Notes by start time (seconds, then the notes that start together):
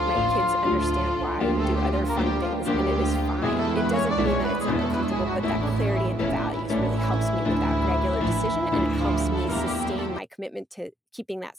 Already playing: D2 F3 D4 F4 A4
0.15 A1 D3 A3 D4 F4 A4
0.64 D2 D3 A3 D4 F4 A4
0.78 F3 F4
1.16 C2
1.40 D2 D3 F3 A#3 D4 F4 G4
1.59 A3 A4
1.75 G3 G4
1.92 F3 F4
2.09 A#3 A#4
2.16 D2 D3 F3 A#3 D4 F4 G4
2.24 G3 G4
2.41 F3 F4
2.66 D2 D3 F3 G3 A#3 D4 F4 G4
3.41 E2 B2 D3 G#3 B3 D4 E4 G#4
3.58 A3 A4
3.76 B3 B4
3.92 C#4 C#5
4.09 D4 D5
4.17 B1 B2 D3 G#3 B3 D4 E4
4.25 C#4 C#5
4.42 B3 B4
4.59 G#3 G#4
4.67 E2 B2 D3 G#3 B3 D4 E4
4.76 A3 A4
4.93 B3 B4
5.10 G#3 G#4
5.19 G1
5.26 F#3 F#4
5.43 A1 E3 A3 C#4 E4
5.59 D3 D4
5.77 C#3 C#4
5.94 E3 E4
6.19 E1 C#3 E3 A3 C#4 E4
6.36 D3 D4
6.53 E3 E4
6.69 A1 D3 E3 A3 C#4 D4 E4
6.96 E3 E4
7.45 D2 D3 E3 F3 A3 D4 E4
8.21 A1 D3 F3 A3 D4 E4
8.72 D2 D3 F3 A3 D4 E4
8.99 F3 F4
9.14 G3 G4
9.31 A3 A4
9.47 E2 E3 G3 A#3 E4 G4 A#4
9.65 G3 G4
9.80 G3 G4
9.98 A3 A4
10.14 G4